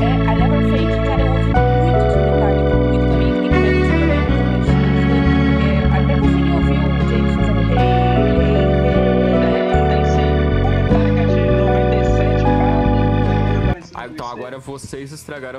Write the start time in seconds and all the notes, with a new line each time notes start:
Already playing: A1 A4 C#5 E5 C#6
0.00 E3 A3 C#4 E4 A4
0.39 A1
0.77 A3 C#4 E4 A4
1.17 A1
1.54 B1 B2 F#3 B3 D4 F#4 B4 F#5 D6
1.94 B3 D4 F#4 G#4 E5
2.13 C#2 F#4 D5
2.32 D4 B4
2.72 B1 F#3 B3 D4 B4
3.11 F#3 B3 D4 F#4
3.51 D2 F#4
3.89 F#3 B3 E4 F#4
4.08 D4
4.28 B1 C#4
4.66 C#2 C#3 F#3 A3 C#4 F#4 A4 C#5 C#6
5.25 D2
5.84 C#2
6.22 C#2 F3 G#3 C#4 F4 G#4 F5 C#6
6.62 C#2
7.00 G#3 C#4 F4 G#4
7.40 A1
7.77 B1 B2 F#3 B3 D4 F#4 B4 D5 F#5 D6
8.16 F#3 B3 D4 F#4 G#4 E5
8.37 C#2
8.56 F#4 D5
8.94 B1 F#4 D5
9.33 F#3 B3 D4 F#4 B4 E5
9.72 D2 A4 F#5
10.12 F#3 B3 D4 F#4
10.51 F#1
10.89 G#1 G#3 B3 D4 G#4 B4 D5 G#5
11.29 F#4 D5
11.48 B1 F#4 D5
11.67 B4 F#5
12.08 G#1
12.45 G#3 B3 D4 G#4 B4 G#5
12.85 G#1
13.23 G#3 B3 D4 G#4
13.63 B1